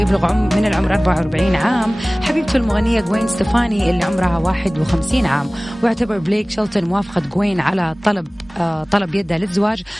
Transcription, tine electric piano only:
0, 0, Header, 1, 2, 480
1, 0, Start_track
1, 0, Key_signature, 6, "major"
1, 0, Tempo, 437956
1, 1519, Time_signature, 4, 2, 24, 8
1, 10705, End_track
2, 0, Start_track
2, 0, Title_t, "Tine electric piano"
2, 0, Program_c, 0, 4
2, 0, Control_c, 0, 64, 127
2, 0, Note_on_c, 0, 47, 102
2, 0, Note_on_c, 0, 54, 92
2, 0, Note_on_c, 0, 59, 114
2, 0, Note_on_c, 0, 63, 96
2, 363, Note_off_c, 0, 47, 0
2, 378, Note_off_c, 0, 54, 0
2, 394, Note_off_c, 0, 59, 0
2, 397, Note_on_c, 0, 47, 77
2, 429, Note_on_c, 0, 54, 73
2, 460, Note_off_c, 0, 63, 0
2, 460, Note_on_c, 0, 63, 85
2, 751, Note_off_c, 0, 47, 0
2, 767, Note_off_c, 0, 54, 0
2, 771, Note_on_c, 0, 47, 69
2, 783, Note_off_c, 0, 63, 0
2, 802, Note_on_c, 0, 54, 65
2, 834, Note_on_c, 0, 63, 83
2, 1452, Note_off_c, 0, 47, 0
2, 1467, Note_off_c, 0, 54, 0
2, 1483, Note_off_c, 0, 63, 0
2, 1483, Note_on_c, 0, 54, 95
2, 1514, Note_on_c, 0, 56, 89
2, 1534, Control_c, 0, 64, 0
2, 1545, Note_on_c, 0, 58, 111
2, 1751, Control_c, 0, 64, 127
2, 1834, Note_off_c, 0, 54, 0
2, 1850, Note_off_c, 0, 56, 0
2, 1854, Note_on_c, 0, 54, 72
2, 1865, Note_off_c, 0, 58, 0
2, 1885, Note_on_c, 0, 56, 62
2, 1916, Note_on_c, 0, 58, 75
2, 2644, Note_off_c, 0, 54, 0
2, 2660, Note_off_c, 0, 56, 0
2, 2676, Note_off_c, 0, 58, 0
2, 2689, Note_on_c, 0, 54, 80
2, 2721, Note_on_c, 0, 56, 65
2, 2752, Note_on_c, 0, 58, 82
2, 3371, Note_off_c, 0, 54, 0
2, 3387, Note_off_c, 0, 56, 0
2, 3403, Note_off_c, 0, 58, 0
2, 3413, Note_on_c, 0, 54, 99
2, 3444, Note_on_c, 0, 56, 93
2, 3475, Note_on_c, 0, 58, 118
2, 3751, Note_off_c, 0, 54, 0
2, 3764, Note_on_c, 0, 54, 72
2, 3775, Note_off_c, 0, 56, 0
2, 3791, Note_off_c, 0, 58, 0
2, 3796, Note_on_c, 0, 56, 65
2, 3827, Note_on_c, 0, 58, 74
2, 4560, Note_off_c, 0, 54, 0
2, 4576, Note_off_c, 0, 56, 0
2, 4591, Note_off_c, 0, 58, 0
2, 4610, Note_on_c, 0, 54, 74
2, 4642, Note_on_c, 0, 56, 65
2, 4673, Note_on_c, 0, 58, 81
2, 5219, Note_off_c, 0, 54, 0
2, 5233, Note_on_c, 0, 54, 83
2, 5307, Note_off_c, 0, 56, 0
2, 5323, Note_off_c, 0, 58, 0
2, 5358, Note_on_c, 0, 56, 78
2, 5374, Control_c, 0, 64, 0
2, 5425, Note_off_c, 0, 54, 0
2, 5473, Note_on_c, 0, 54, 83
2, 5484, Note_on_c, 0, 58, 92
2, 5492, Note_off_c, 0, 56, 0
2, 5560, Note_off_c, 0, 58, 0
2, 5562, Control_c, 0, 64, 127
2, 5599, Note_on_c, 0, 56, 75
2, 5724, Note_on_c, 0, 58, 93
2, 9771, Note_off_c, 0, 54, 0
2, 9897, Note_off_c, 0, 56, 0
2, 10023, Note_off_c, 0, 58, 0
2, 10705, End_track
0, 0, End_of_file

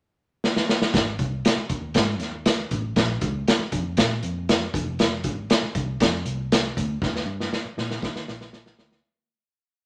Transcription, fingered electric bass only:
0, 0, Header, 1, 3, 480
1, 0, Start_track
1, 0, Key_signature, -4, "major"
1, 0, Tempo, 506329
1, 887, Time_signature, 4, 2, 24, 8
1, 9345, End_track
2, 0, Start_track
2, 0, Title_t, "Fingered electric bass"
2, 0, Program_c, 0, 33
2, 891, Note_on_c, 0, 32, 89
2, 1099, Note_off_c, 0, 32, 0
2, 1128, Note_on_c, 0, 36, 89
2, 1337, Note_off_c, 0, 36, 0
2, 1610, Note_on_c, 0, 39, 80
2, 1819, Note_off_c, 0, 39, 0
2, 1848, Note_on_c, 0, 44, 98
2, 2090, Note_off_c, 0, 44, 0
2, 2090, Note_on_c, 0, 39, 82
2, 2509, Note_off_c, 0, 39, 0
2, 2570, Note_on_c, 0, 33, 90
2, 2779, Note_off_c, 0, 33, 0
2, 2808, Note_on_c, 0, 34, 107
2, 3018, Note_off_c, 0, 34, 0
2, 3048, Note_on_c, 0, 37, 94
2, 3258, Note_off_c, 0, 37, 0
2, 3528, Note_on_c, 0, 41, 83
2, 3738, Note_off_c, 0, 41, 0
2, 3769, Note_on_c, 0, 46, 82
2, 3979, Note_off_c, 0, 46, 0
2, 4007, Note_on_c, 0, 41, 89
2, 4428, Note_off_c, 0, 41, 0
2, 4495, Note_on_c, 0, 29, 94
2, 4966, Note_off_c, 0, 29, 0
2, 4966, Note_on_c, 0, 32, 82
2, 5178, Note_off_c, 0, 32, 0
2, 5448, Note_on_c, 0, 36, 78
2, 5659, Note_off_c, 0, 36, 0
2, 5690, Note_on_c, 0, 41, 103
2, 5900, Note_off_c, 0, 41, 0
2, 5928, Note_on_c, 0, 36, 86
2, 6349, Note_off_c, 0, 36, 0
2, 6417, Note_on_c, 0, 38, 90
2, 6624, Note_off_c, 0, 38, 0
2, 6652, Note_on_c, 0, 39, 90
2, 6862, Note_off_c, 0, 39, 0
2, 6881, Note_on_c, 0, 43, 84
2, 7095, Note_off_c, 0, 43, 0
2, 7370, Note_on_c, 0, 46, 77
2, 7580, Note_off_c, 0, 46, 0
2, 7607, Note_on_c, 0, 51, 91
2, 7819, Note_off_c, 0, 51, 0
2, 7848, Note_on_c, 0, 34, 82
2, 8269, Note_off_c, 0, 34, 0
2, 8332, Note_on_c, 0, 38, 86
2, 8541, Note_off_c, 0, 38, 0
2, 9345, End_track
3, 0, Start_track
3, 0, Title_t, "Muted fingered electric bass strokes"
3, 1490, Note_on_c, 9, 29, 41
3, 1584, Note_off_c, 9, 29, 0
3, 3403, Note_on_c, 9, 29, 43
3, 3498, Note_off_c, 9, 29, 0
3, 5331, Note_on_c, 9, 29, 41
3, 5426, Note_off_c, 9, 29, 0
3, 7253, Note_on_c, 9, 29, 42
3, 7348, Note_off_c, 9, 29, 0
3, 9345, End_track
0, 0, End_of_file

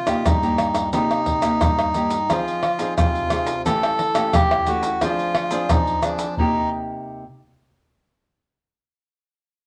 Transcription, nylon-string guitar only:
0, 0, Header, 1, 2, 480
1, 0, Start_track
1, 0, Key_signature, -3, "minor"
1, 0, Tempo, 680272
1, 660, Time_signature, 4, 2, 24, 8
1, 6822, End_track
2, 0, Start_track
2, 0, Title_t, "Nylon-string guitar"
2, 0, Program_c, 0, 24
2, 0, Note_on_c, 0, 48, 65
2, 46, Note_on_c, 0, 58, 57
2, 48, Note_on_c, 0, 63, 69
2, 55, Note_on_c, 0, 67, 70
2, 156, Note_off_c, 0, 48, 0
2, 178, Note_on_c, 0, 43, 68
2, 255, Note_off_c, 0, 58, 0
2, 257, Note_off_c, 0, 63, 0
2, 258, Note_off_c, 0, 67, 0
2, 301, Note_on_c, 0, 58, 59
2, 304, Note_on_c, 0, 63, 59
2, 306, Note_on_c, 0, 67, 64
2, 636, Note_off_c, 0, 43, 0
2, 642, Note_off_c, 0, 58, 0
2, 643, Note_off_c, 0, 63, 0
2, 645, Note_off_c, 0, 67, 0
2, 658, Note_on_c, 0, 48, 70
2, 661, Note_on_c, 0, 58, 56
2, 662, Note_on_c, 0, 63, 54
2, 666, Note_on_c, 0, 67, 64
2, 982, Note_off_c, 0, 58, 0
2, 984, Note_off_c, 0, 63, 0
2, 985, Note_off_c, 0, 67, 0
2, 1008, Note_on_c, 0, 58, 62
2, 1012, Note_on_c, 0, 63, 61
2, 1013, Note_on_c, 0, 67, 64
2, 1116, Note_off_c, 0, 48, 0
2, 1141, Note_on_c, 0, 43, 65
2, 1337, Note_off_c, 0, 58, 0
2, 1338, Note_off_c, 0, 63, 0
2, 1339, Note_off_c, 0, 67, 0
2, 1378, Note_on_c, 0, 58, 54
2, 1381, Note_on_c, 0, 63, 48
2, 1386, Note_on_c, 0, 67, 58
2, 1521, Note_off_c, 0, 58, 0
2, 1523, Note_off_c, 0, 63, 0
2, 1524, Note_off_c, 0, 67, 0
2, 1598, Note_off_c, 0, 43, 0
2, 1625, Note_on_c, 0, 53, 68
2, 1627, Note_on_c, 0, 60, 60
2, 1627, Note_on_c, 0, 63, 61
2, 1634, Note_on_c, 0, 68, 63
2, 1849, Note_off_c, 0, 60, 0
2, 1851, Note_off_c, 0, 63, 0
2, 1852, Note_off_c, 0, 68, 0
2, 1973, Note_on_c, 0, 60, 62
2, 1975, Note_on_c, 0, 63, 62
2, 1980, Note_on_c, 0, 68, 68
2, 2080, Note_off_c, 0, 53, 0
2, 2108, Note_on_c, 0, 48, 77
2, 2299, Note_off_c, 0, 60, 0
2, 2301, Note_off_c, 0, 63, 0
2, 2302, Note_off_c, 0, 68, 0
2, 2339, Note_on_c, 0, 60, 54
2, 2343, Note_on_c, 0, 63, 57
2, 2346, Note_on_c, 0, 68, 62
2, 2482, Note_off_c, 0, 60, 0
2, 2484, Note_off_c, 0, 63, 0
2, 2486, Note_off_c, 0, 68, 0
2, 2562, Note_off_c, 0, 48, 0
2, 2588, Note_on_c, 0, 52, 75
2, 2589, Note_on_c, 0, 57, 62
2, 2593, Note_on_c, 0, 67, 61
2, 2594, Note_on_c, 0, 61, 63
2, 2811, Note_off_c, 0, 57, 0
2, 2812, Note_off_c, 0, 61, 0
2, 2814, Note_off_c, 0, 67, 0
2, 2934, Note_on_c, 0, 57, 67
2, 2939, Note_on_c, 0, 61, 66
2, 2940, Note_on_c, 0, 67, 68
2, 3042, Note_off_c, 0, 52, 0
2, 3064, Note_on_c, 0, 52, 70
2, 3261, Note_off_c, 0, 57, 0
2, 3262, Note_off_c, 0, 61, 0
2, 3263, Note_off_c, 0, 67, 0
2, 3297, Note_on_c, 0, 57, 58
2, 3300, Note_on_c, 0, 61, 59
2, 3303, Note_on_c, 0, 67, 66
2, 3502, Note_off_c, 0, 57, 0
2, 3503, Note_off_c, 0, 61, 0
2, 3505, Note_off_c, 0, 67, 0
2, 3520, Note_off_c, 0, 52, 0
2, 3544, Note_on_c, 0, 53, 71
2, 3546, Note_on_c, 0, 60, 60
2, 3548, Note_on_c, 0, 62, 61
2, 3552, Note_on_c, 0, 68, 68
2, 3866, Note_off_c, 0, 60, 0
2, 3868, Note_off_c, 0, 62, 0
2, 3868, Note_off_c, 0, 68, 0
2, 3891, Note_on_c, 0, 60, 69
2, 3894, Note_on_c, 0, 62, 70
2, 3898, Note_on_c, 0, 68, 81
2, 4000, Note_off_c, 0, 53, 0
2, 4027, Note_on_c, 0, 53, 75
2, 4219, Note_off_c, 0, 60, 0
2, 4220, Note_off_c, 0, 62, 0
2, 4222, Note_off_c, 0, 68, 0
2, 4262, Note_on_c, 0, 60, 60
2, 4264, Note_on_c, 0, 62, 58
2, 4270, Note_on_c, 0, 68, 65
2, 4464, Note_off_c, 0, 60, 0
2, 4466, Note_off_c, 0, 62, 0
2, 4467, Note_off_c, 0, 68, 0
2, 4481, Note_off_c, 0, 53, 0
2, 4503, Note_on_c, 0, 48, 65
2, 4507, Note_on_c, 0, 58, 67
2, 4512, Note_on_c, 0, 63, 68
2, 4517, Note_on_c, 0, 67, 63
2, 5103, Note_off_c, 0, 48, 0
2, 5103, Note_off_c, 0, 58, 0
2, 5103, Note_off_c, 0, 63, 0
2, 5103, Note_off_c, 0, 67, 0
2, 6822, End_track
0, 0, End_of_file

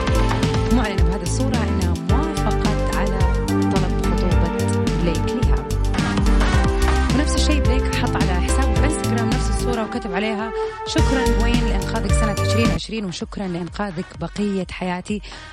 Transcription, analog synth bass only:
0, 0, Header, 1, 2, 480
1, 0, Start_track
1, 0, Tempo, 555556
1, 1809, Time_signature, 4, 2, 24, 8
1, 11034, End_track
2, 0, Start_track
2, 0, Title_t, "Analog synth bass"
2, 0, Program_c, 0, 38
2, 127, Note_on_c, 0, 45, 79
2, 341, Note_off_c, 0, 45, 0
2, 366, Note_on_c, 0, 33, 96
2, 580, Note_off_c, 0, 33, 0
2, 607, Note_on_c, 0, 33, 90
2, 714, Note_off_c, 0, 33, 0
2, 849, Note_on_c, 0, 33, 73
2, 955, Note_off_c, 0, 33, 0
2, 1088, Note_on_c, 0, 33, 98
2, 1301, Note_off_c, 0, 33, 0
2, 1328, Note_on_c, 0, 40, 82
2, 1541, Note_off_c, 0, 40, 0
2, 1568, Note_on_c, 0, 40, 90
2, 1675, Note_off_c, 0, 40, 0
2, 1807, Note_on_c, 0, 31, 97
2, 1915, Note_off_c, 0, 31, 0
2, 2048, Note_on_c, 0, 31, 98
2, 2261, Note_off_c, 0, 31, 0
2, 2289, Note_on_c, 0, 31, 101
2, 2502, Note_off_c, 0, 31, 0
2, 2529, Note_on_c, 0, 31, 97
2, 2742, Note_off_c, 0, 31, 0
2, 2767, Note_on_c, 0, 31, 82
2, 2981, Note_off_c, 0, 31, 0
2, 3009, Note_on_c, 0, 43, 92
2, 3222, Note_off_c, 0, 43, 0
2, 3248, Note_on_c, 0, 31, 105
2, 3461, Note_off_c, 0, 31, 0
2, 3487, Note_on_c, 0, 31, 91
2, 3701, Note_off_c, 0, 31, 0
2, 3727, Note_on_c, 0, 43, 86
2, 3835, Note_off_c, 0, 43, 0
2, 3970, Note_on_c, 0, 43, 82
2, 4182, Note_off_c, 0, 43, 0
2, 4209, Note_on_c, 0, 31, 98
2, 4422, Note_off_c, 0, 31, 0
2, 4447, Note_on_c, 0, 31, 93
2, 4555, Note_off_c, 0, 31, 0
2, 4689, Note_on_c, 0, 31, 76
2, 4796, Note_off_c, 0, 31, 0
2, 4928, Note_on_c, 0, 31, 97
2, 5142, Note_off_c, 0, 31, 0
2, 5170, Note_on_c, 0, 43, 93
2, 5382, Note_off_c, 0, 43, 0
2, 5409, Note_on_c, 0, 31, 100
2, 5622, Note_off_c, 0, 31, 0
2, 5649, Note_on_c, 0, 36, 98
2, 5756, Note_off_c, 0, 36, 0
2, 5889, Note_on_c, 0, 36, 100
2, 6102, Note_off_c, 0, 36, 0
2, 6128, Note_on_c, 0, 36, 108
2, 6341, Note_off_c, 0, 36, 0
2, 6370, Note_on_c, 0, 36, 101
2, 6583, Note_off_c, 0, 36, 0
2, 6609, Note_on_c, 0, 36, 82
2, 6822, Note_off_c, 0, 36, 0
2, 6850, Note_on_c, 0, 31, 89
2, 7062, Note_off_c, 0, 31, 0
2, 7090, Note_on_c, 0, 36, 101
2, 7302, Note_off_c, 0, 36, 0
2, 7330, Note_on_c, 0, 36, 92
2, 7543, Note_off_c, 0, 36, 0
2, 7569, Note_on_c, 0, 45, 84
2, 7676, Note_off_c, 0, 45, 0
2, 7812, Note_on_c, 0, 45, 82
2, 8023, Note_off_c, 0, 45, 0
2, 8050, Note_on_c, 0, 33, 100
2, 8262, Note_off_c, 0, 33, 0
2, 8291, Note_on_c, 0, 33, 94
2, 8397, Note_off_c, 0, 33, 0
2, 9489, Note_on_c, 0, 31, 96
2, 9595, Note_off_c, 0, 31, 0
2, 9731, Note_on_c, 0, 31, 103
2, 9943, Note_off_c, 0, 31, 0
2, 9970, Note_on_c, 0, 31, 104
2, 10182, Note_off_c, 0, 31, 0
2, 10212, Note_on_c, 0, 31, 100
2, 10423, Note_off_c, 0, 31, 0
2, 10449, Note_on_c, 0, 31, 88
2, 10662, Note_off_c, 0, 31, 0
2, 10692, Note_on_c, 0, 43, 94
2, 10903, Note_off_c, 0, 43, 0
2, 10933, Note_on_c, 0, 31, 103
2, 11034, Note_off_c, 0, 31, 0
2, 11034, End_track
0, 0, End_of_file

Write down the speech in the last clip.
معلنة بهذه الصورة أنها موافقت على طلب خطوبة بليك ليها. ونفس الشيء بليك حط على حسابه في إنستغرام نفس الصورة وكتب عليها شكرا جوين لإنقاذك سنة 2020 وشكرا لإنقاذك بقية حياتي.